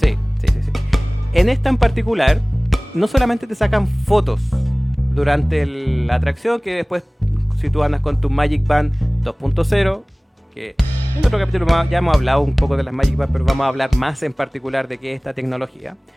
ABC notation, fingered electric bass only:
X:1
M:4/4
L:1/16
Q:"Swing 16ths" 1/4=67
K:Bbmix
V:1 name="Fingered electric bass" clef=bass
A,,,2 G,,,2 A,,,2 A,,,2 B,,, z A,,, B,,, z4 | C,,2 B,,,2 C,,2 C,,2 E,, z D,, E,, z4 | A,,,2 G,,,2 A,,,2 A,,,2 B,,, z A,,, B,,, z4 | C,,2 B,,,2 C,,2 C,,2 E,, z D,, E,, z4 |]